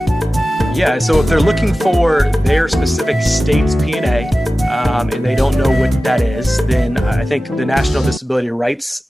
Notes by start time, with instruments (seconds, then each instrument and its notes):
Already playing: synth keys E3 A3 D4 F#4
0.07 fingered electric bass A1, flute A5, kick, shaker
0.21 cross-stick, shaker
0.34 flute A5, low conga, shaker
0.59 fingered electric bass A1, synth keys E3 A3 D4 E4, kick, cross-stick, low bongo, shaker
0.74 shaker
0.86 cross-stick, high bongo, shaker
1.00 flute F#5, mid tom
1.12 fingered electric bass E1, synth keys E3 A3 D4 F#4, open hi-hat, shaker
1.27 flute E5, high bongo, low bongo, shaker
1.39 fingered electric bass A1, synth keys E3 A3 C4 G4, flute E5, kick, low conga, shaker
1.67 low bongo, low conga, shaker
1.80 flute F#5, cross-stick, low bongo, shaker
1.93 kick, high bongo, shaker
2.08 flute G5
2.20 fingered electric bass G1, flute F#5, shaker
2.33 cross-stick, shaker
2.46 flute G5, kick, low conga, shaker
2.71 fingered electric bass E2, synth keys E3 A3 C4 F#4, flute F#5, kick, cross-stick, low bongo, shaker
2.87 shaker
2.99 flute E5, cross-stick, high bongo, shaker
3.13 mid tom
3.25 fingered electric bass A1, synth keys E3 A3 C4 F#4, open hi-hat, shaker
3.40 high bongo, low bongo, shaker
3.52 fingered electric bass D2, synth keys E3 A3 D4 F4, kick, low conga, shaker
3.60 synth keys F#4
3.79 low bongo, low conga, shaker
3.92 flute E5, cross-stick, low bongo, shaker
4.05 kick, high bongo, shaker
4.20 flute F#5
4.32 fingered electric bass A1, flute E5, kick, shaker
4.46 cross-stick, shaker
4.59 flute F#5, low conga, shaker
4.84 fingered electric bass A1, synth keys E3 A3 D4 E4, kick, cross-stick, low bongo, shaker
4.99 shaker
5.11 cross-stick, high bongo, shaker
5.25 flute E5, mid tom
5.37 fingered electric bass G1, synth keys E3 A3 D4 F#4, open hi-hat, shaker
5.52 flute D5, high bongo, low bongo, shaker
5.64 fingered electric bass C2, synth keys E3 G3 C4 G4, flute E5, kick, cross-stick, low conga, shaker
5.92 low bongo, low conga, shaker
6.05 flute E5, cross-stick, low bongo, shaker
6.18 kick, high bongo, shaker
6.33 flute D5
6.44 fingered electric bass A1, flute C5, shaker
6.58 cross-stick, high bongo, shaker
6.71 flute E5, kick, low conga, shaker
6.96 fingered electric bass G1, synth keys E3 G3 C4 A4, flute C5, kick, cross-stick, mid tom, low bongo, shaker
7.11 mid tom, shaker
7.50 synth keys E3 G3 C4 E4
7.76 fingered electric bass D2, synth keys E3 A3 D4 F#4, kick, crash, low conga, shaker
8.02 synth keys E3 A3 D4 F#4, low bongo, low conga, shaker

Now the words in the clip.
Yeah, so if they're looking for their specific state's P&A um, and they don't know what that is, then I think the National Disability Rights